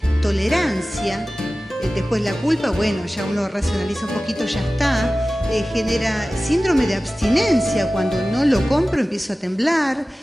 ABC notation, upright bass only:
X:1
M:4/4
L:1/8
Q:"Swing" 1/4=134
K:Dm
V:1 name="Upright bass" clef=bass
D,,4 A,,,4 | B,,,4 F,,4 | E,,4 =B,,,4 | A,,,2 ^C,,2 B,,,2 A,,,2 |
G,,,4 B,,,2 C,,2 |]